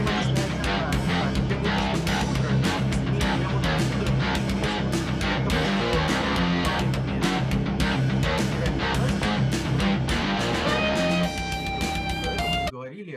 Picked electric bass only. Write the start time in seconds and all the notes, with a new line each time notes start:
0.07 G#1
0.20 C1
0.49 C1
0.64 G1
0.78 C1
0.92 C1
1.07 F1
1.22 C1
1.35 C1
1.50 C1
1.64 C1
1.92 C1
2.07 C1
2.21 C1
2.35 C1
2.49 C1
2.64 F#1
2.78 C1
2.92 C1
3.07 C1
3.20 C1
3.34 C1
3.49 C1
3.64 D#1
3.78 C1
3.92 C1
4.06 C1
4.20 C1
4.35 C1
4.49 C1
4.64 G#1
4.78 C1
5.06 C1
5.21 G1
5.35 C1
5.50 D#1
5.64 G1
5.79 A#1
5.93 D#1
6.08 C1
6.22 C#1
6.36 F1
6.64 C1
6.79 C1
6.94 C1
7.09 C1
7.23 F#1
7.38 C1
7.51 C1
7.66 C1
7.80 C1
7.94 C1
8.08 C1
8.23 D#1
8.37 C1
8.51 C1
8.65 C1
8.80 C1
8.94 C1
9.08 C1
9.23 G#1
9.37 C1
9.67 C1
9.80 G1
9.94 C1
10.09 D#1
10.23 G1
10.38 A#1
10.53 D#1
10.66 C1
10.81 C#1
10.96 F1
11.23 C1
11.38 C1
11.52 C1
11.67 C1
11.81 D#1
11.95 C1
12.24 C1
12.38 C1
12.53 C1
12.67 C1